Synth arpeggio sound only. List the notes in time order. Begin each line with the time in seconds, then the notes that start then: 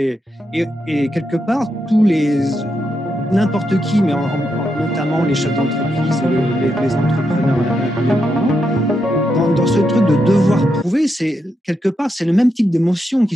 0.27 A#2
0.40 G#3
0.53 A#2
0.67 D#3
0.93 F3
1.07 C#3
1.20 A#2
1.33 A#3
1.60 D#3
1.73 D#3
1.86 A#3
1.99 F3
2.12 C#3
2.39 A#2
2.52 G#3
2.65 A#2
2.79 D#3
3.05 F3
3.19 C#3
3.32 A#2
3.46 A#3
3.72 D#3
3.85 D#3
3.98 A#3
4.12 F3
4.25 C#3
4.52 A#2
4.65 G#3
4.78 A#2
4.92 D#3
5.18 F3
5.32 C#3
5.45 A#2
5.58 A#3
5.85 D#3
5.98 D#3
6.11 A#3
6.24 F3
6.38 C#3
6.64 A#2
6.77 G#3
6.90 A#2
7.04 D#3
7.30 F3
7.43 C#3
7.57 A#2
7.70 A#3
7.97 A#2
8.10 G#3
8.23 A#3
8.36 A#3
8.49 D#3
8.63 A#3
8.76 A#2
8.89 G#3
9.03 A#2
9.16 D#3
9.42 F3
9.56 C#3
9.69 A#2
9.82 A#3
10.09 D#3
10.22 D#3
10.36 A#3
10.49 F3
10.62 C#3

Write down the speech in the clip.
et, quelque part, tous les n'importe qui, mais notamment les chefs d'entreprise ou les, entrepreneurs indépendants, dans, ce truc de devoir prouver, c'est quelque part, c'est le même type d'émotion qui